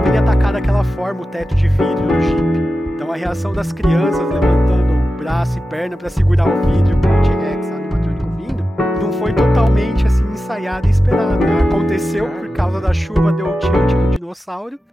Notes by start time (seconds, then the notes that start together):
0.05 B1 F#3 B3 D4 A4
0.64 B1
1.40 muted upright bass stroke
1.51 F#1
1.79 F#3 B3 D4 A4
1.98 A1
2.09 E2 E3 B3 D4 G#4
2.27 D2
2.38 E2
2.85 muted upright bass stroke
3.25 F#2
3.54 E2
3.83 E3 C#4 F#4
4.02 D4 G#4
4.13 F#4 B4, muted upright bass stroke
4.30 E2 G#4 D5
4.42 B1 F#3 B3 D4 A4
5.29 B1
6.06 muted upright bass stroke
6.17 F#1
6.45 F#3 B3 D4 A4
6.63 E1
6.74 F#1
6.92 E1
7.03 F#1 F#3 A3 E4 G4
7.11 G#4
7.50 muted upright bass stroke
7.91 A1
8.20 A1
8.49 F#2
8.78 F#3 A3 E4 F#4, muted upright bass stroke
8.96 E2
9.26 A1
9.37 B1 F#3 B3 D4 A4
9.95 B1
10.72 muted upright bass stroke
10.83 F#1
11.11 F#3 B3 D4 A4
11.30 A1
11.40 E2 E3 B3 D4 G4
11.47 G#4
11.59 D2
11.71 E2
12.18 muted upright bass stroke
12.58 F#2
12.87 E2
13.16 E3 F#4 B4
13.45 G#4 D5, muted upright bass stroke
13.62 E2 F#4 B4
13.73 B1 F#3 B3 D4 A4